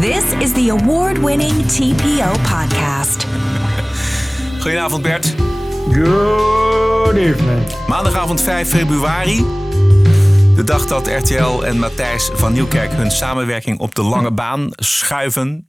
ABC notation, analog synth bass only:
X:1
M:4/4
L:1/8
Q:"Swing 16ths" 1/4=90
K:Fm
V:1 name="Analog synth bass" clef=bass
F,,,4 =E,,,4 | z8 | F,,,3 =E,,,2 _F,,,3 | F,,,3 G,,,2 G,,2 z |
F,,,3 =E,,,2 E,,,3 |]